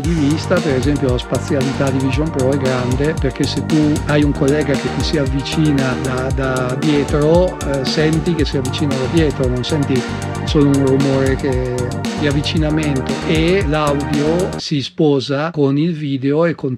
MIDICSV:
0, 0, Header, 1, 4, 480
1, 0, Start_track
1, 0, Key_signature, -2, "minor"
1, 0, Tempo, 521739
1, 42, Time_signature, 4, 2, 24, 8
1, 13432, End_track
2, 0, Start_track
2, 0, Title_t, "Analog synth pad"
2, 0, Program_c, 0, 89
2, 42, Note_on_c, 0, 55, 82
2, 42, Note_on_c, 0, 62, 72
2, 42, Note_on_c, 0, 70, 85
2, 43, Note_on_c, 0, 65, 70
2, 3845, Note_off_c, 0, 55, 0
2, 3845, Note_off_c, 0, 62, 0
2, 3846, Note_off_c, 0, 65, 0
2, 3883, Note_on_c, 0, 67, 71
2, 3885, Note_on_c, 0, 63, 72
2, 3886, Note_on_c, 0, 51, 78
2, 5765, Note_off_c, 0, 70, 0
2, 5783, Note_off_c, 0, 67, 0
2, 5784, Note_off_c, 0, 63, 0
2, 5785, Note_off_c, 0, 51, 0
2, 5802, Note_on_c, 0, 62, 71
2, 5803, Note_on_c, 0, 50, 80
2, 5803, Note_on_c, 0, 69, 90
2, 5804, Note_on_c, 0, 66, 75
2, 7703, Note_off_c, 0, 50, 0
2, 7703, Note_off_c, 0, 69, 0
2, 7704, Note_off_c, 0, 66, 0
2, 7722, Note_on_c, 0, 55, 81
2, 7722, Note_on_c, 0, 65, 75
2, 7722, Note_on_c, 0, 70, 86
2, 11525, Note_off_c, 0, 55, 0
2, 11525, Note_off_c, 0, 62, 0
2, 11525, Note_off_c, 0, 65, 0
2, 11565, Note_on_c, 0, 63, 74
2, 11567, Note_on_c, 0, 67, 74
2, 11568, Note_on_c, 0, 51, 81
2, 13432, Note_off_c, 0, 51, 0
2, 13432, Note_off_c, 0, 63, 0
2, 13432, Note_off_c, 0, 67, 0
2, 13432, Note_off_c, 0, 70, 0
2, 13432, End_track
3, 0, Start_track
3, 0, Title_t, "Picked electric bass"
3, 0, Program_c, 1, 34
3, 160, Note_on_c, 1, 31, 70
3, 260, Note_off_c, 1, 31, 0
3, 280, Note_on_c, 1, 31, 88
3, 380, Note_off_c, 1, 31, 0
3, 399, Note_on_c, 1, 31, 75
3, 500, Note_off_c, 1, 31, 0
3, 641, Note_on_c, 1, 31, 76
3, 741, Note_off_c, 1, 31, 0
3, 762, Note_on_c, 1, 31, 93
3, 861, Note_off_c, 1, 31, 0
3, 879, Note_on_c, 1, 31, 74
3, 980, Note_off_c, 1, 31, 0
3, 1239, Note_on_c, 1, 31, 89
3, 1340, Note_off_c, 1, 31, 0
3, 1361, Note_on_c, 1, 31, 74
3, 1461, Note_off_c, 1, 31, 0
3, 1599, Note_on_c, 1, 31, 73
3, 1700, Note_off_c, 1, 31, 0
3, 1720, Note_on_c, 1, 31, 86
3, 1820, Note_off_c, 1, 31, 0
3, 1841, Note_on_c, 1, 31, 79
3, 1941, Note_off_c, 1, 31, 0
3, 2080, Note_on_c, 1, 31, 72
3, 2180, Note_off_c, 1, 31, 0
3, 2201, Note_on_c, 1, 31, 88
3, 2301, Note_off_c, 1, 31, 0
3, 2323, Note_on_c, 1, 31, 77
3, 2422, Note_off_c, 1, 31, 0
3, 2563, Note_on_c, 1, 31, 71
3, 2662, Note_off_c, 1, 31, 0
3, 2683, Note_on_c, 1, 31, 95
3, 2782, Note_off_c, 1, 31, 0
3, 2801, Note_on_c, 1, 31, 76
3, 2901, Note_off_c, 1, 31, 0
3, 3162, Note_on_c, 1, 31, 89
3, 3261, Note_off_c, 1, 31, 0
3, 3281, Note_on_c, 1, 31, 79
3, 3381, Note_off_c, 1, 31, 0
3, 3521, Note_on_c, 1, 31, 74
3, 3621, Note_off_c, 1, 31, 0
3, 3643, Note_on_c, 1, 31, 90
3, 3742, Note_off_c, 1, 31, 0
3, 3760, Note_on_c, 1, 31, 80
3, 3860, Note_off_c, 1, 31, 0
3, 4000, Note_on_c, 1, 39, 73
3, 4100, Note_off_c, 1, 39, 0
3, 4120, Note_on_c, 1, 39, 90
3, 4220, Note_off_c, 1, 39, 0
3, 4241, Note_on_c, 1, 39, 81
3, 4341, Note_off_c, 1, 39, 0
3, 4482, Note_on_c, 1, 39, 71
3, 4581, Note_off_c, 1, 39, 0
3, 4602, Note_on_c, 1, 39, 101
3, 4701, Note_off_c, 1, 39, 0
3, 4722, Note_on_c, 1, 39, 74
3, 4821, Note_off_c, 1, 39, 0
3, 5083, Note_on_c, 1, 39, 89
3, 5182, Note_off_c, 1, 39, 0
3, 5203, Note_on_c, 1, 39, 79
3, 5302, Note_off_c, 1, 39, 0
3, 5442, Note_on_c, 1, 39, 75
3, 5541, Note_off_c, 1, 39, 0
3, 5563, Note_on_c, 1, 39, 86
3, 5662, Note_off_c, 1, 39, 0
3, 5682, Note_on_c, 1, 39, 79
3, 5781, Note_off_c, 1, 39, 0
3, 5923, Note_on_c, 1, 38, 74
3, 6022, Note_off_c, 1, 38, 0
3, 6043, Note_on_c, 1, 38, 85
3, 6142, Note_off_c, 1, 38, 0
3, 6163, Note_on_c, 1, 38, 76
3, 6262, Note_off_c, 1, 38, 0
3, 6402, Note_on_c, 1, 38, 73
3, 6501, Note_off_c, 1, 38, 0
3, 6522, Note_on_c, 1, 38, 97
3, 6621, Note_off_c, 1, 38, 0
3, 6642, Note_on_c, 1, 38, 76
3, 6741, Note_off_c, 1, 38, 0
3, 7002, Note_on_c, 1, 38, 85
3, 7101, Note_off_c, 1, 38, 0
3, 7122, Note_on_c, 1, 38, 75
3, 7221, Note_off_c, 1, 38, 0
3, 7360, Note_on_c, 1, 38, 72
3, 7460, Note_off_c, 1, 38, 0
3, 7481, Note_on_c, 1, 38, 89
3, 7581, Note_off_c, 1, 38, 0
3, 7600, Note_on_c, 1, 38, 77
3, 7700, Note_off_c, 1, 38, 0
3, 7839, Note_on_c, 1, 31, 73
3, 7940, Note_off_c, 1, 31, 0
3, 7959, Note_on_c, 1, 31, 89
3, 8060, Note_off_c, 1, 31, 0
3, 8080, Note_on_c, 1, 31, 80
3, 8180, Note_off_c, 1, 31, 0
3, 8320, Note_on_c, 1, 31, 74
3, 8420, Note_off_c, 1, 31, 0
3, 8442, Note_on_c, 1, 31, 95
3, 8541, Note_off_c, 1, 31, 0
3, 8559, Note_on_c, 1, 31, 76
3, 8660, Note_off_c, 1, 31, 0
3, 8920, Note_on_c, 1, 31, 93
3, 9020, Note_off_c, 1, 31, 0
3, 9039, Note_on_c, 1, 31, 78
3, 9140, Note_off_c, 1, 31, 0
3, 9280, Note_on_c, 1, 31, 71
3, 9380, Note_off_c, 1, 31, 0
3, 9400, Note_on_c, 1, 31, 83
3, 9500, Note_off_c, 1, 31, 0
3, 9519, Note_on_c, 1, 31, 77
3, 9620, Note_off_c, 1, 31, 0
3, 9760, Note_on_c, 1, 31, 72
3, 9860, Note_off_c, 1, 31, 0
3, 9881, Note_on_c, 1, 31, 92
3, 9981, Note_off_c, 1, 31, 0
3, 10000, Note_on_c, 1, 31, 78
3, 10100, Note_off_c, 1, 31, 0
3, 10241, Note_on_c, 1, 31, 74
3, 10341, Note_off_c, 1, 31, 0
3, 10364, Note_on_c, 1, 31, 93
3, 10462, Note_off_c, 1, 31, 0
3, 10481, Note_on_c, 1, 31, 76
3, 10581, Note_off_c, 1, 31, 0
3, 10841, Note_on_c, 1, 31, 94
3, 10941, Note_off_c, 1, 31, 0
3, 10961, Note_on_c, 1, 31, 78
3, 11061, Note_off_c, 1, 31, 0
3, 11202, Note_on_c, 1, 31, 77
3, 11301, Note_off_c, 1, 31, 0
3, 11322, Note_on_c, 1, 31, 84
3, 11421, Note_off_c, 1, 31, 0
3, 11443, Note_on_c, 1, 31, 80
3, 11542, Note_off_c, 1, 31, 0
3, 11681, Note_on_c, 1, 39, 73
3, 11781, Note_off_c, 1, 39, 0
3, 11800, Note_on_c, 1, 39, 92
3, 11900, Note_off_c, 1, 39, 0
3, 11921, Note_on_c, 1, 39, 83
3, 12021, Note_off_c, 1, 39, 0
3, 12161, Note_on_c, 1, 39, 74
3, 12261, Note_off_c, 1, 39, 0
3, 12283, Note_on_c, 1, 39, 97
3, 12382, Note_off_c, 1, 39, 0
3, 12401, Note_on_c, 1, 39, 77
3, 12501, Note_off_c, 1, 39, 0
3, 12763, Note_on_c, 1, 39, 96
3, 12862, Note_off_c, 1, 39, 0
3, 12882, Note_on_c, 1, 39, 75
3, 12981, Note_off_c, 1, 39, 0
3, 13121, Note_on_c, 1, 39, 76
3, 13221, Note_off_c, 1, 39, 0
3, 13242, Note_on_c, 1, 39, 89
3, 13341, Note_off_c, 1, 39, 0
3, 13363, Note_on_c, 1, 39, 81
3, 13432, Note_off_c, 1, 39, 0
3, 13432, End_track
4, 0, Start_track
4, 0, Title_t, "Drums"
4, 40, Note_on_c, 9, 42, 53
4, 40, Note_on_c, 9, 49, 89
4, 41, Note_on_c, 9, 36, 111
4, 132, Note_off_c, 9, 42, 0
4, 132, Note_off_c, 9, 49, 0
4, 133, Note_off_c, 9, 36, 0
4, 161, Note_on_c, 9, 42, 25
4, 253, Note_off_c, 9, 42, 0
4, 281, Note_on_c, 9, 42, 88
4, 373, Note_off_c, 9, 42, 0
4, 402, Note_on_c, 9, 42, 52
4, 494, Note_off_c, 9, 42, 0
4, 522, Note_on_c, 9, 38, 111
4, 522, Note_on_c, 9, 42, 53
4, 614, Note_off_c, 9, 38, 0
4, 614, Note_off_c, 9, 42, 0
4, 643, Note_on_c, 9, 42, 25
4, 735, Note_off_c, 9, 42, 0
4, 762, Note_on_c, 9, 36, 101
4, 762, Note_on_c, 9, 42, 92
4, 854, Note_off_c, 9, 36, 0
4, 854, Note_off_c, 9, 42, 0
4, 881, Note_on_c, 9, 42, 52
4, 973, Note_off_c, 9, 42, 0
4, 1001, Note_on_c, 9, 42, 51
4, 1002, Note_on_c, 9, 36, 108
4, 1093, Note_off_c, 9, 42, 0
4, 1094, Note_off_c, 9, 36, 0
4, 1121, Note_on_c, 9, 42, 27
4, 1213, Note_off_c, 9, 42, 0
4, 1240, Note_on_c, 9, 42, 97
4, 1332, Note_off_c, 9, 42, 0
4, 1360, Note_on_c, 9, 42, 52
4, 1452, Note_off_c, 9, 42, 0
4, 1481, Note_on_c, 9, 38, 118
4, 1481, Note_on_c, 9, 42, 53
4, 1573, Note_off_c, 9, 38, 0
4, 1573, Note_off_c, 9, 42, 0
4, 1601, Note_on_c, 9, 42, 26
4, 1693, Note_off_c, 9, 42, 0
4, 1721, Note_on_c, 9, 42, 90
4, 1813, Note_off_c, 9, 42, 0
4, 1841, Note_on_c, 9, 42, 50
4, 1933, Note_off_c, 9, 42, 0
4, 1962, Note_on_c, 9, 36, 115
4, 1963, Note_on_c, 9, 42, 54
4, 2054, Note_off_c, 9, 36, 0
4, 2055, Note_off_c, 9, 42, 0
4, 2083, Note_on_c, 9, 42, 26
4, 2175, Note_off_c, 9, 42, 0
4, 2203, Note_on_c, 9, 42, 97
4, 2295, Note_off_c, 9, 42, 0
4, 2323, Note_on_c, 9, 42, 51
4, 2415, Note_off_c, 9, 42, 0
4, 2443, Note_on_c, 9, 38, 120
4, 2443, Note_on_c, 9, 42, 53
4, 2535, Note_off_c, 9, 38, 0
4, 2535, Note_off_c, 9, 42, 0
4, 2562, Note_on_c, 9, 42, 25
4, 2654, Note_off_c, 9, 42, 0
4, 2682, Note_on_c, 9, 42, 94
4, 2683, Note_on_c, 9, 36, 104
4, 2774, Note_off_c, 9, 42, 0
4, 2775, Note_off_c, 9, 36, 0
4, 2801, Note_on_c, 9, 42, 52
4, 2893, Note_off_c, 9, 42, 0
4, 2920, Note_on_c, 9, 42, 53
4, 2923, Note_on_c, 9, 36, 115
4, 3012, Note_off_c, 9, 42, 0
4, 3015, Note_off_c, 9, 36, 0
4, 3042, Note_on_c, 9, 42, 27
4, 3134, Note_off_c, 9, 42, 0
4, 3161, Note_on_c, 9, 42, 96
4, 3253, Note_off_c, 9, 42, 0
4, 3281, Note_on_c, 9, 42, 54
4, 3373, Note_off_c, 9, 42, 0
4, 3402, Note_on_c, 9, 38, 112
4, 3402, Note_on_c, 9, 42, 52
4, 3494, Note_off_c, 9, 38, 0
4, 3494, Note_off_c, 9, 42, 0
4, 3523, Note_on_c, 9, 42, 26
4, 3615, Note_off_c, 9, 42, 0
4, 3643, Note_on_c, 9, 36, 61
4, 3643, Note_on_c, 9, 42, 98
4, 3735, Note_off_c, 9, 36, 0
4, 3735, Note_off_c, 9, 42, 0
4, 3763, Note_on_c, 9, 42, 52
4, 3855, Note_off_c, 9, 42, 0
4, 3883, Note_on_c, 9, 36, 114
4, 3884, Note_on_c, 9, 42, 53
4, 3975, Note_off_c, 9, 36, 0
4, 3976, Note_off_c, 9, 42, 0
4, 4003, Note_on_c, 9, 42, 26
4, 4095, Note_off_c, 9, 42, 0
4, 4123, Note_on_c, 9, 42, 94
4, 4215, Note_off_c, 9, 42, 0
4, 4244, Note_on_c, 9, 42, 49
4, 4336, Note_off_c, 9, 42, 0
4, 4364, Note_on_c, 9, 38, 115
4, 4364, Note_on_c, 9, 42, 50
4, 4456, Note_off_c, 9, 38, 0
4, 4456, Note_off_c, 9, 42, 0
4, 4484, Note_on_c, 9, 42, 23
4, 4576, Note_off_c, 9, 42, 0
4, 4602, Note_on_c, 9, 42, 92
4, 4603, Note_on_c, 9, 36, 110
4, 4694, Note_off_c, 9, 42, 0
4, 4695, Note_off_c, 9, 36, 0
4, 4722, Note_on_c, 9, 42, 50
4, 4814, Note_off_c, 9, 42, 0
4, 4843, Note_on_c, 9, 36, 115
4, 4843, Note_on_c, 9, 42, 52
4, 4935, Note_off_c, 9, 36, 0
4, 4935, Note_off_c, 9, 42, 0
4, 4962, Note_on_c, 9, 42, 25
4, 5054, Note_off_c, 9, 42, 0
4, 5082, Note_on_c, 9, 42, 94
4, 5174, Note_off_c, 9, 42, 0
4, 5201, Note_on_c, 9, 42, 52
4, 5293, Note_off_c, 9, 42, 0
4, 5322, Note_on_c, 9, 38, 120
4, 5322, Note_on_c, 9, 42, 49
4, 5414, Note_off_c, 9, 38, 0
4, 5414, Note_off_c, 9, 42, 0
4, 5443, Note_on_c, 9, 42, 25
4, 5535, Note_off_c, 9, 42, 0
4, 5563, Note_on_c, 9, 42, 97
4, 5655, Note_off_c, 9, 42, 0
4, 5682, Note_on_c, 9, 42, 53
4, 5774, Note_off_c, 9, 42, 0
4, 5800, Note_on_c, 9, 42, 52
4, 5802, Note_on_c, 9, 36, 117
4, 5892, Note_off_c, 9, 42, 0
4, 5894, Note_off_c, 9, 36, 0
4, 5920, Note_on_c, 9, 42, 25
4, 6012, Note_off_c, 9, 42, 0
4, 6040, Note_on_c, 9, 42, 89
4, 6132, Note_off_c, 9, 42, 0
4, 6159, Note_on_c, 9, 42, 48
4, 6251, Note_off_c, 9, 42, 0
4, 6279, Note_on_c, 9, 38, 115
4, 6279, Note_on_c, 9, 42, 48
4, 6371, Note_off_c, 9, 38, 0
4, 6371, Note_off_c, 9, 42, 0
4, 6399, Note_on_c, 9, 42, 25
4, 6491, Note_off_c, 9, 42, 0
4, 6518, Note_on_c, 9, 42, 91
4, 6522, Note_on_c, 9, 36, 108
4, 6610, Note_off_c, 9, 42, 0
4, 6614, Note_off_c, 9, 36, 0
4, 6639, Note_on_c, 9, 42, 50
4, 6731, Note_off_c, 9, 42, 0
4, 6759, Note_on_c, 9, 42, 51
4, 6761, Note_on_c, 9, 36, 121
4, 6851, Note_off_c, 9, 42, 0
4, 6853, Note_off_c, 9, 36, 0
4, 6879, Note_on_c, 9, 42, 25
4, 6971, Note_off_c, 9, 42, 0
4, 7000, Note_on_c, 9, 42, 94
4, 7001, Note_on_c, 9, 36, 62
4, 7092, Note_off_c, 9, 42, 0
4, 7093, Note_off_c, 9, 36, 0
4, 7120, Note_on_c, 9, 42, 51
4, 7212, Note_off_c, 9, 42, 0
4, 7240, Note_on_c, 9, 38, 117
4, 7240, Note_on_c, 9, 42, 49
4, 7332, Note_off_c, 9, 38, 0
4, 7332, Note_off_c, 9, 42, 0
4, 7361, Note_on_c, 9, 42, 24
4, 7453, Note_off_c, 9, 42, 0
4, 7479, Note_on_c, 9, 42, 87
4, 7481, Note_on_c, 9, 36, 58
4, 7571, Note_off_c, 9, 42, 0
4, 7573, Note_off_c, 9, 36, 0
4, 7600, Note_on_c, 9, 42, 51
4, 7692, Note_off_c, 9, 42, 0
4, 7720, Note_on_c, 9, 42, 52
4, 7721, Note_on_c, 9, 36, 113
4, 7812, Note_off_c, 9, 42, 0
4, 7813, Note_off_c, 9, 36, 0
4, 7842, Note_on_c, 9, 42, 23
4, 7934, Note_off_c, 9, 42, 0
4, 7960, Note_on_c, 9, 42, 90
4, 8052, Note_off_c, 9, 42, 0
4, 8081, Note_on_c, 9, 42, 49
4, 8173, Note_off_c, 9, 42, 0
4, 8200, Note_on_c, 9, 38, 113
4, 8200, Note_on_c, 9, 42, 48
4, 8292, Note_off_c, 9, 38, 0
4, 8292, Note_off_c, 9, 42, 0
4, 8319, Note_on_c, 9, 42, 23
4, 8411, Note_off_c, 9, 42, 0
4, 8439, Note_on_c, 9, 42, 84
4, 8442, Note_on_c, 9, 36, 102
4, 8531, Note_off_c, 9, 42, 0
4, 8534, Note_off_c, 9, 36, 0
4, 8559, Note_on_c, 9, 42, 49
4, 8651, Note_off_c, 9, 42, 0
4, 8681, Note_on_c, 9, 42, 52
4, 8682, Note_on_c, 9, 36, 107
4, 8773, Note_off_c, 9, 42, 0
4, 8774, Note_off_c, 9, 36, 0
4, 8800, Note_on_c, 9, 42, 24
4, 8892, Note_off_c, 9, 42, 0
4, 8920, Note_on_c, 9, 42, 86
4, 9012, Note_off_c, 9, 42, 0
4, 9040, Note_on_c, 9, 42, 48
4, 9132, Note_off_c, 9, 42, 0
4, 9161, Note_on_c, 9, 38, 111
4, 9161, Note_on_c, 9, 42, 50
4, 9253, Note_off_c, 9, 38, 0
4, 9253, Note_off_c, 9, 42, 0
4, 9282, Note_on_c, 9, 42, 25
4, 9374, Note_off_c, 9, 42, 0
4, 9403, Note_on_c, 9, 42, 85
4, 9495, Note_off_c, 9, 42, 0
4, 9522, Note_on_c, 9, 42, 50
4, 9614, Note_off_c, 9, 42, 0
4, 9642, Note_on_c, 9, 42, 52
4, 9643, Note_on_c, 9, 36, 112
4, 9734, Note_off_c, 9, 42, 0
4, 9735, Note_off_c, 9, 36, 0
4, 9763, Note_on_c, 9, 42, 24
4, 9855, Note_off_c, 9, 42, 0
4, 9883, Note_on_c, 9, 42, 90
4, 9975, Note_off_c, 9, 42, 0
4, 10003, Note_on_c, 9, 42, 48
4, 10095, Note_off_c, 9, 42, 0
4, 10123, Note_on_c, 9, 38, 111
4, 10123, Note_on_c, 9, 42, 47
4, 10215, Note_off_c, 9, 38, 0
4, 10215, Note_off_c, 9, 42, 0
4, 10243, Note_on_c, 9, 42, 22
4, 10335, Note_off_c, 9, 42, 0
4, 10363, Note_on_c, 9, 36, 101
4, 10363, Note_on_c, 9, 42, 87
4, 10455, Note_off_c, 9, 36, 0
4, 10455, Note_off_c, 9, 42, 0
4, 10482, Note_on_c, 9, 42, 49
4, 10574, Note_off_c, 9, 42, 0
4, 10603, Note_on_c, 9, 36, 104
4, 10603, Note_on_c, 9, 42, 50
4, 10695, Note_off_c, 9, 36, 0
4, 10695, Note_off_c, 9, 42, 0
4, 10721, Note_on_c, 9, 42, 24
4, 10813, Note_off_c, 9, 42, 0
4, 10841, Note_on_c, 9, 42, 89
4, 10933, Note_off_c, 9, 42, 0
4, 10962, Note_on_c, 9, 42, 50
4, 11054, Note_off_c, 9, 42, 0
4, 11083, Note_on_c, 9, 38, 115
4, 11083, Note_on_c, 9, 42, 50
4, 11175, Note_off_c, 9, 38, 0
4, 11175, Note_off_c, 9, 42, 0
4, 11202, Note_on_c, 9, 42, 24
4, 11294, Note_off_c, 9, 42, 0
4, 11322, Note_on_c, 9, 42, 88
4, 11323, Note_on_c, 9, 36, 58
4, 11414, Note_off_c, 9, 42, 0
4, 11415, Note_off_c, 9, 36, 0
4, 11443, Note_on_c, 9, 42, 48
4, 11535, Note_off_c, 9, 42, 0
4, 11563, Note_on_c, 9, 36, 107
4, 11563, Note_on_c, 9, 42, 54
4, 11655, Note_off_c, 9, 36, 0
4, 11655, Note_off_c, 9, 42, 0
4, 11684, Note_on_c, 9, 42, 25
4, 11776, Note_off_c, 9, 42, 0
4, 11804, Note_on_c, 9, 42, 85
4, 11896, Note_off_c, 9, 42, 0
4, 11924, Note_on_c, 9, 42, 49
4, 12016, Note_off_c, 9, 42, 0
4, 12043, Note_on_c, 9, 38, 109
4, 12043, Note_on_c, 9, 42, 50
4, 12135, Note_off_c, 9, 38, 0
4, 12135, Note_off_c, 9, 42, 0
4, 12163, Note_on_c, 9, 42, 24
4, 12255, Note_off_c, 9, 42, 0
4, 12283, Note_on_c, 9, 36, 101
4, 12283, Note_on_c, 9, 42, 88
4, 12375, Note_off_c, 9, 36, 0
4, 12375, Note_off_c, 9, 42, 0
4, 12402, Note_on_c, 9, 42, 49
4, 12494, Note_off_c, 9, 42, 0
4, 12523, Note_on_c, 9, 36, 107
4, 12523, Note_on_c, 9, 42, 51
4, 12615, Note_off_c, 9, 36, 0
4, 12615, Note_off_c, 9, 42, 0
4, 12642, Note_on_c, 9, 42, 25
4, 12734, Note_off_c, 9, 42, 0
4, 12762, Note_on_c, 9, 42, 92
4, 12854, Note_off_c, 9, 42, 0
4, 12883, Note_on_c, 9, 42, 53
4, 12975, Note_off_c, 9, 42, 0
4, 13004, Note_on_c, 9, 38, 112
4, 13004, Note_on_c, 9, 42, 48
4, 13096, Note_off_c, 9, 38, 0
4, 13096, Note_off_c, 9, 42, 0
4, 13124, Note_on_c, 9, 42, 25
4, 13216, Note_off_c, 9, 42, 0
4, 13243, Note_on_c, 9, 42, 87
4, 13335, Note_off_c, 9, 42, 0
4, 13365, Note_on_c, 9, 42, 50
4, 13432, Note_off_c, 9, 42, 0
4, 13432, End_track
0, 0, End_of_file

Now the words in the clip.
di vista, per esempio, la spazialità di Vision Pro è grande perché se tu hai un collega che ti si avvicina da, da dietro, eh, senti che si avvicina da dietro, non senti solo un rumore che, di avvicinamento e l'audio si sposa con il video e con